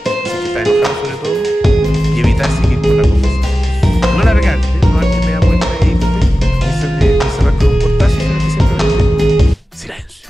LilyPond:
<<
  \new Staff \with { instrumentName = "Steel-string acoustic guitar" } { \time 4/4 \key aes \major \tempo 4 = 151 c''8 f'4 aes'8 bes'4 aes'4 | aes'8 c''4 bes'8 aes'4 aes'8 r8 | c''8 g'4 bes'8 c''4 g'8 r8 | bes'8 des''4 c''8 bes'4 bes'8 r8 |
c''8 f'4 aes'8 bes'4 aes'4 | aes'8 c''4 bes'8 aes'4 aes'8 r8 | }
  \new Staff \with { instrumentName = "808-style bass" } { \clef bass \time 4/4 \key aes \major r1 | aes,,4. aes,,8. bes,,16 aes,,4 c,8~ | c,4. bes,,4 c,4. | bes,,4. bes,,8 r8 bes,,4 f,,8~ |
f,,8 aes,,4 f,,8 r8 f,,8 ees,,4 | aes,,4. aes,,8. bes,,16 aes,,4 c,8 | }
  \new DrumStaff \with { instrumentName = "Drums" } \drummode { \time 4/4 hh8 hho8 hh8 hh8 <hc hh>8 hh8 hh8 hh8 | <hh bd>8 hh16 hh16 hh8 <hh bd>8 <hc hh>8 <hh bd>8 hh8 <hh bd>8 | hh8 hho8 hh8 <hh bd>8 <hc hh>8 <hh bd>8 hh8 hh8 | <hh bd>8 hh16 hh16 hh8 <hh bd>8 <hc hh>8 <hh bd>8 hh8 <hh bd>8 |
hh8 hho8 hh8 <hh bd>8 <hc hh>8 <hh bd>8 <hh bd>8 hh8 | <cymc hh bd>8 hh8 hh8 <hh bd>8 <hc hh>16 hh16 <hh bd>8 hh16 hh16 <hh bd>8 | }
>>